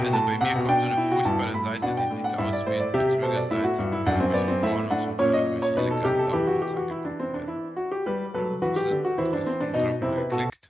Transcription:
grand piano
Already playing: F#4
0.00 B2
0.13 A2 A5
0.41 C3 F#5
0.55 B2
0.69 D4 G5
0.97 E4
1.11 F#4
1.25 G2 E4 A5
1.54 A2 B5
1.82 B2 D4 F#5
1.97 G5
2.10 A2
2.24 F#5
2.38 G2 E4 E5
2.53 D5
2.66 A2 C5
2.80 D5
2.94 C3 G4 E5
3.22 B2 A4 C5
3.36 D5
3.51 A2 E4 E5
3.64 F#4
3.79 G2
3.92 E4
4.06 F#2 D4 F#5
4.20 C4
4.34 B3 D5
4.48 C4
4.63 A2 E4 E5
4.90 A2 D4 F#5
5.19 A#2 C#4 C#5
5.33 D#5
5.62 C#5
5.77 B2 D#4 B4
5.91 A4
6.05 C3 G4
6.19 A4
6.33 E3 E4 G4
6.47 F#4
6.62 G4
6.76 F#4
6.91 E4
7.05 D4
7.20 C4
7.34 D4
7.48 E4
7.76 F#4
7.91 G4
8.06 G3 G4 B4
8.34 F#3 A4 B4
8.62 E3 F#4 B4
8.76 G4
8.91 D3
9.05 F#4
9.18 E3 E4 C5
9.33 D4
9.46 C4
9.60 D4
9.73 B2 D#4 D#5
10.02 C3 E4 C5
10.17 B4
10.31 B2 F#4 A4

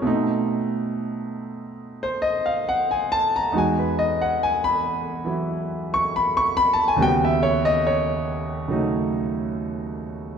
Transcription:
grand piano
0.02 B2 A3 C4
0.07 D#4
2.03 C5
2.22 D#5
2.46 F5
2.69 F#5
2.91 G#5
3.12 A5
3.36 A#5
3.52 E2 G#3 D#4
3.56 F#4 G#5
3.79 B4
3.99 D#5
4.22 F#5
4.43 G#5
4.64 B5
5.25 E3 F#3 E4
5.94 C#6
6.16 B5
6.37 C#6
6.57 B5
6.73 A5
6.88 G#5
6.96 D#2 C#3 G3
7.00 B3 F#4 G5
7.25 E5
7.43 C#5
7.65 D#5
7.87 C#5
8.68 C#3 F#3 A3 D#4

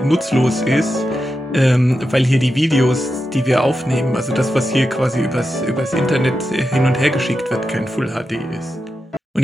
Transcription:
upright piano
Already playing: F3 B3 D4 G#4 B4
0.16 C#5 E5
0.31 A1 A2 F#3 A3 D4 D5 F#5
0.56 B4 D5
0.71 A1 A2 G3 A3 C#4 C#5 E5
0.94 A4 C#5
1.10 D2 D3 A4 D5
1.50 F#3 A3 D4
1.90 A1 A2
2.31 F#3 A3 D4
2.71 D2 D3 D4 F#4 B4
2.94 D4 F#4 A4
3.11 F#3 A3 D4
3.35 D5
3.50 E2 E3 B4 D5 F#5
3.90 E3 G#3 D4 G#4 B4 E5
4.14 D5
4.30 A1 A2 G4 A4 C#5
4.55 D5
4.72 G3 A3 E4 G4 A4 C#5
4.96 C#5
5.12 E2 E3 D5
5.36 E5
5.53 G3 A3 C#4 D5
5.77 C#5
5.92 F#1 F#2 D4 F#4 B4
6.15 D4 F#4 A4
6.32 F#3 A3 D4
6.57 D5
6.72 G1 G2 B4 D5 F#5
6.96 D5
7.12 F#3 B3 D4 C#5
7.34 B4
7.51 A1 A2 E4 A4 C#5
7.93 E3 A3
8.33 E2 E3
8.73 E3 A3
9.13 D2 D3 A4 E5

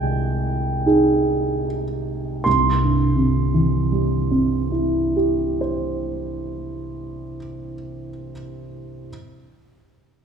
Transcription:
grand piano
Already playing: C2 G#3 G5 G#5
0.86 D#4 G#4
2.44 C2 C6
2.81 G2
3.16 C3
3.54 E3
3.92 G3
4.31 C4
4.72 E4
5.16 G4
5.61 C5

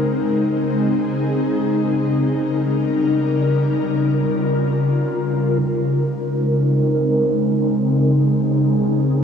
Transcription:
ambient pad
Already playing: C#3 G#3 C4 D#4
0.05 G#4
1.89 C#3 G3 A#4
3.74 F4
5.58 C#3 G#3 C4 D#4 A#4
7.43 G#4

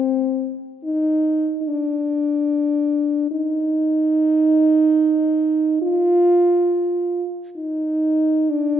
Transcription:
french horn
Already playing: C4
0.84 D#4
1.61 D#4
1.67 D4
3.31 D#4
5.82 F4
7.57 D#4
8.50 D4

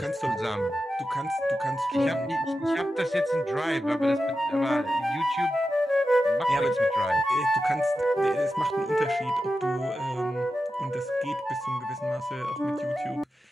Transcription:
flute
0.03 C#5
0.19 A5
0.37 A4
0.54 B4
0.71 A5
0.88 G5
1.06 B5
1.24 G5
1.40 C#5
1.59 A5
1.76 B5
1.93 C#4
2.11 E5
2.28 A5
2.46 C#4
2.60 E4
2.77 G4
2.94 B4
3.10 D5
3.28 B4
3.45 G4
3.63 E4
3.82 D4
3.99 C#4
4.18 E5
4.35 A#5
4.51 C#4
4.68 D4
4.85 A#5
5.02 G5
5.19 B5
5.36 G5
5.52 E5
5.70 D5
5.88 C#5
6.06 B4
6.24 D5
6.41 B5
6.59 B4
6.75 C#5
6.92 B5
7.08 A5
7.25 C#6
7.42 A5
7.61 F#5
7.78 D5
7.97 B4
8.16 G4
8.35 D5
8.53 B5
8.71 G4
8.88 A4
9.07 F5
9.25 B5
9.44 G4
9.60 F#4
9.80 E5
9.98 A#5
10.16 F#4
10.33 B4
10.53 D5
10.71 B5
10.89 B4
11.07 C#5
11.26 B5
11.44 A5
11.63 C#6
11.81 A5
12.00 D5
12.19 B5
12.39 C#6
12.58 D4
12.78 D5
12.96 F#5
13.15 D4

